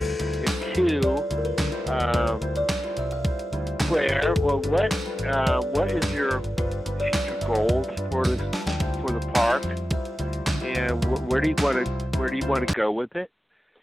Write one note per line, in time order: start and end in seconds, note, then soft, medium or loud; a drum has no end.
0.00 0.12 D2 loud
0.00 0.11 G3 medium
0.00 0.11 E4 medium
0.00 0.11 F4 medium
0.00 0.44 A4 medium
0.00 0.11 C5 medium
0.05 closed hi-hat soft
0.19 0.40 D2 medium
0.19 0.49 G3 medium
0.19 0.49 E4 medium
0.19 0.49 F4 medium
0.19 0.49 C5 medium
0.19 closed hi-hat medium
0.34 closed hi-hat soft
0.47 1.05 C5 medium
0.47 kick medium
0.47 snare loud
0.47 clap medium
0.47 closed hi-hat medium
0.47 tambourine medium
0.61 0.90 G3 medium
0.61 0.91 E4 medium
0.61 0.91 F4 medium
0.61 0.91 C5 medium
0.61 closed hi-hat soft
0.75 1.06 F2 medium
0.75 closed hi-hat medium
0.89 closed hi-hat medium
1.02 1.22 G3 medium
1.02 1.22 E4 medium
1.02 1.22 F4 medium
1.02 1.22 C5 medium
1.02 1.39 D5 loud
1.02 kick loud
1.02 closed hi-hat medium
1.17 closed hi-hat soft
1.30 1.51 D2 medium
1.30 1.60 G3 medium
1.30 1.60 E4 medium
1.30 1.60 F4 medium
1.30 1.60 C5 medium
1.30 closed hi-hat medium
1.38 1.45 A#4 medium
1.45 2.16 B4 medium
1.45 closed hi-hat medium
1.58 1.69 D3 medium
1.58 kick loud
1.58 snare loud
1.58 clap medium
1.58 closed hi-hat medium
1.58 tambourine medium
1.71 2.01 G3 medium
1.71 2.01 E4 medium
1.71 2.01 F4 medium
1.71 2.02 C5 medium
1.71 closed hi-hat soft
1.86 1.96 D2 medium
1.86 closed hi-hat medium
2.00 2.10 D#2 medium
2.00 closed hi-hat soft
2.13 2.34 D2 loud
2.13 2.33 G3 medium
2.13 2.33 E4 medium
2.13 2.33 F4 medium
2.13 2.34 C5 medium
2.13 2.57 C5 medium
2.13 kick loud
2.13 closed hi-hat loud
2.27 closed hi-hat medium
2.41 2.62 D2 medium
2.41 2.71 G3 medium
2.41 2.71 E4 medium
2.41 2.71 F4 medium
2.41 2.71 C5 medium
2.41 closed hi-hat medium
2.56 2.95 D5 loud
2.56 closed hi-hat soft
2.69 kick loud
2.69 snare loud
2.69 clap medium
2.69 closed hi-hat medium
2.69 tambourine medium
2.83 3.13 G3 medium
2.83 3.13 E4 medium
2.83 3.13 F4 medium
2.83 3.13 C5 medium
2.83 closed hi-hat soft
2.97 3.28 C2 medium
2.97 3.05 E5 loud
2.97 closed hi-hat medium
3.11 3.63 F5 loud
3.11 closed hi-hat medium
3.24 3.44 G3 medium
3.24 3.45 E4 medium
3.24 3.45 F4 medium
3.24 3.45 C5 medium
3.24 kick loud
3.24 closed hi-hat medium
3.39 closed hi-hat soft
3.52 3.73 D2 medium
3.52 3.82 G3 medium
3.52 3.82 E4 medium
3.52 3.82 F4 medium
3.52 3.83 C5 medium
3.52 closed hi-hat medium
3.67 closed hi-hat soft
3.80 3.91 D3 medium
3.80 kick loud
3.80 snare loud
3.80 clap medium
3.80 closed hi-hat medium
3.80 tambourine medium
3.94 4.06 G3 medium
3.94 4.08 E4 medium
3.94 4.07 F4 medium
3.94 4.09 C5 medium
3.94 closed hi-hat soft
4.08 4.18 G1 medium
4.08 4.52 G3 medium
4.08 4.53 D4 medium
4.08 4.53 F4 medium
4.08 4.23 B4 medium
4.08 4.53 B4 medium
4.08 closed hi-hat medium
4.22 4.32 G#1 medium
4.22 4.87 A4 medium
4.22 closed hi-hat soft
4.36 4.57 G1 loud
4.36 kick loud
4.36 closed hi-hat medium
4.49 closed hi-hat medium
4.63 4.84 G1 loud
4.63 4.93 G3 medium
4.63 4.93 D4 medium
4.63 4.93 F4 medium
4.63 4.93 B4 medium
4.63 closed hi-hat medium
4.78 closed hi-hat soft
4.85 4.92 B4 medium
4.91 5.49 C5 medium
4.91 kick medium
4.91 snare loud
4.91 clap medium
4.91 closed hi-hat medium
4.91 tambourine medium
5.05 5.35 G3 medium
5.05 5.35 D4 medium
5.05 5.35 F4 medium
5.05 5.35 B4 medium
5.05 closed hi-hat soft
5.19 5.50 A1 medium
5.19 closed hi-hat medium
5.33 closed hi-hat soft
5.46 5.66 G3 medium
5.46 5.67 D4 medium
5.46 5.67 F4 medium
5.46 5.67 B4 medium
5.46 5.86 D5 loud
5.46 kick loud
5.46 closed hi-hat medium
5.62 closed hi-hat soft
5.74 5.95 G1 medium
5.74 6.04 G3 medium
5.74 6.04 D4 medium
5.74 6.04 F4 medium
5.74 6.04 B4 medium
5.74 closed hi-hat medium
5.89 6.60 B4 loud
5.89 closed hi-hat medium
6.02 6.13 G2 loud
6.02 kick loud
6.02 snare loud
6.02 clap medium
6.02 closed hi-hat medium
6.02 tambourine medium
6.16 6.46 G3 medium
6.16 6.46 D4 medium
6.16 6.46 F4 medium
6.16 6.46 B4 medium
6.16 closed hi-hat soft
6.30 6.41 G1 medium
6.30 closed hi-hat medium
6.44 6.54 G#1 medium
6.44 closed hi-hat medium
6.57 6.79 G1 medium
6.57 6.77 G3 medium
6.57 6.78 D4 medium
6.57 6.78 F4 medium
6.57 6.78 B4 medium
6.57 7.01 C5 loud
6.57 kick loud
6.57 closed hi-hat medium
6.71 closed hi-hat medium
6.85 7.06 G1 loud
6.85 7.15 G3 medium
6.85 7.15 D4 medium
6.85 7.15 F4 medium
6.85 7.16 B4 medium
6.85 closed hi-hat medium
7.00 7.43 D5 loud
7.00 closed hi-hat soft
7.13 kick medium
7.13 snare loud
7.13 clap medium
7.13 closed hi-hat medium
7.13 tambourine medium
7.27 7.57 G3 medium
7.27 7.57 D4 medium
7.27 7.57 F4 medium
7.27 7.57 B4 medium
7.27 closed hi-hat soft
7.41 7.62 G1 medium
7.41 7.48 E5 medium
7.41 closed hi-hat medium
7.55 8.07 F5 medium
7.55 closed hi-hat medium
7.69 7.79 G2 loud
7.69 7.89 G3 medium
7.69 7.89 D4 medium
7.69 7.89 F4 medium
7.69 7.89 B4 medium
7.69 kick loud
7.69 closed hi-hat medium
7.84 closed hi-hat soft
7.96 8.07 G2 medium
7.96 8.26 G3 medium
7.96 8.27 D4 medium
7.96 8.27 F4 medium
7.96 8.27 B4 medium
7.96 closed hi-hat medium
8.11 8.21 F2 medium
8.11 closed hi-hat soft
8.24 8.35 G2 medium
8.24 kick loud
8.24 snare medium
8.24 closed hi-hat medium
8.24 tambourine medium
8.38 8.49 G1 medium
8.38 8.68 G3 medium
8.38 8.68 D4 medium
8.38 8.68 F4 medium
8.38 8.68 B4 medium
8.38 closed hi-hat soft
8.53 8.67 A5 medium
8.53 snare medium
8.53 open hi-hat medium
8.66 8.77 D#2 medium
8.66 9.38 G5 loud
8.66 snare medium
8.66 closed hi-hat soft
8.80 9.01 D2 medium
8.80 9.00 G3 medium
8.80 9.00 E4 medium
8.80 9.00 F4 medium
8.80 9.00 C5 medium
8.80 kick loud
8.80 closed hi-hat medium
8.94 closed hi-hat medium
9.08 9.29 D2 medium
9.08 9.38 G3 medium
9.08 9.38 E4 medium
9.08 9.38 F4 medium
9.08 9.38 C5 medium
9.08 closed hi-hat medium
9.22 closed hi-hat soft
9.35 9.92 E5 medium
9.35 kick medium
9.35 snare loud
9.35 clap medium
9.35 closed hi-hat medium
9.35 tambourine medium
9.49 9.79 G3 medium
9.49 9.79 E4 medium
9.49 9.80 F4 medium
9.49 9.80 C5 medium
9.49 closed hi-hat soft
9.63 9.95 F2 medium
9.63 closed hi-hat medium
9.77 closed hi-hat soft
9.91 10.11 G3 medium
9.91 10.11 E4 medium
9.91 10.11 F4 medium
9.91 10.11 C5 medium
9.91 10.44 E5 medium
9.91 kick loud
9.91 closed hi-hat medium
10.05 closed hi-hat soft
10.19 10.40 D2 medium
10.19 10.49 G3 medium
10.19 10.49 E4 medium
10.19 10.49 F4 medium
10.19 10.49 C5 medium
10.19 closed hi-hat medium
10.33 closed hi-hat soft
10.46 10.57 D3 loud
10.46 kick loud
10.46 snare medium
10.46 clap medium
10.46 closed hi-hat medium
10.46 tambourine medium
10.60 10.90 G3 medium
10.60 10.90 E4 medium
10.60 10.91 F4 medium
10.60 10.91 C5 medium
10.60 closed hi-hat soft
10.75 10.85 D2 medium
10.75 11.55 F5 loud
10.75 closed hi-hat medium
10.89 10.99 D#2 medium
10.89 closed hi-hat soft
11.02 11.23 D2 medium
11.02 11.22 G3 medium
11.02 11.22 E4 medium
11.02 11.22 F4 medium
11.02 11.22 G4 medium
11.02 kick loud
11.02 closed hi-hat medium
11.16 closed hi-hat medium
11.30 11.51 D2 loud
11.30 11.60 G3 medium
11.30 11.60 E4 medium
11.30 11.60 F4 medium
11.30 11.60 C5 medium
11.30 closed hi-hat medium
11.44 closed hi-hat soft
11.57 kick medium
11.57 snare loud
11.57 clap medium
11.57 closed hi-hat medium
11.57 tambourine medium
11.72 12.02 G3 medium
11.72 12.02 E4 medium
11.72 12.02 F4 medium
11.72 12.02 C5 loud
11.72 closed hi-hat soft
11.86 12.17 C2 medium
11.86 closed hi-hat medium
12.00 closed hi-hat soft
12.13 12.33 G3 medium
12.13 12.33 E4 medium
12.13 12.33 F4 medium
12.13 12.34 C5 medium
12.13 kick loud
12.13 closed hi-hat medium
12.28 closed hi-hat soft
12.41 12.62 D2 medium
12.41 12.71 G3 medium
12.41 12.71 E4 medium
12.41 12.71 F4 medium
12.41 12.71 C5 medium
12.41 closed hi-hat medium
12.55 closed hi-hat soft
12.68 12.73 D3 medium
12.68 kick loud
12.68 snare loud
12.68 clap medium
12.68 closed hi-hat medium
12.68 tambourine medium